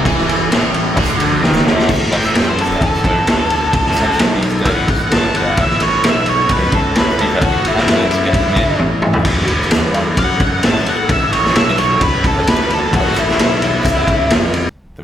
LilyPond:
<<
  \new Staff \with { instrumentName = "Lead electric guitar" } { \time 4/4 \key a \mixolydian \tempo 4 = 130 r1 | r8 g''16 e''16 g''16 c''16 a'8 a'2~ | a'4 r4 fis''4 a''8 fis''8 | e''8 cis''8 e''8 cis''8 b'8 a'8 b'8 a'8 |
fis'8 e'8 e'2 r4 | r2 fis''4 a''8 fis''8 | e''8 cis''8 e''8 cis''8 b'8 a'8 b'8 a'8 | fis'8 e'8 e'2 r4 | }
  \new Staff \with { instrumentName = "Overdriven electric guitar" } { \clef bass \time 4/4 \key a \mixolydian e4 a,4 d4 dis8 d8 | r1 | r1 | r1 |
r1 | r1 | r1 | r1 | }
  \new Staff \with { instrumentName = "Fingered electric bass" } { \clef bass \time 4/4 \key a \mixolydian e,4 a,,4 d,4 dis,8 d,8 | a,4 fis,4 e,4 d,4 | cis,4 b,,4 a,,4 g,,4 | a,,4 b,,4 cis,4 d,4 |
e,8 r8 fis,4 g,4 a,4 | d,4 e,4 fis,4 a,8 r8 | a,,4 b,,4 cis,4 d,4 | a,,4 b,,4 cis,4 f,4 | }
  \new DrumStaff \with { instrumentName = "Drums" } \drummode { \time 4/4 <bd cymr>16 sn16 cymr8 <cymr sn>8 cymr8 <bd cymr>8 cymr8 sn16 sn16 sn16 sn16 | <cymc bd>8 cymr8 <cymr sn>8 cymr8 <bd cymr>8 <bd cymr>8 <cymr sn>8 cymr8 | <bd cymr>16 sn16 cymr8 <cymr sn>8 cymr8 <bd cymr>8 <bd cymr>8 <cymr sn>8 cymr8 | <bd cymr>16 sn16 cymr8 <cymr sn>8 cymr8 <bd cymr>8 <bd cymr>8 <cymr sn>8 cymr8 |
<bd cymr>8 cymr16 sn16 <cymr sn>8 cymr8 <bd cymr>8 <bd cymr>8 tommh8 toml16 tomfh16 | <cymc bd cymr>16 sn16 cymr8 <cymr sn>8 cymr8 <bd cymr>8 <bd cymr>8 <cymr sn>8 cymr8 | <bd cymr>8 cymr16 sn16 <cymr sn>8 cymr8 <bd cymr>8 <bd cymr>8 <cymr sn>8 cymr8 | <bd cymr>16 sn16 cymr16 sn16 <cymr sn>8 cymr8 <bd cymr>8 <bd cymr>8 <cymr sn>8 cymr8 | }
>>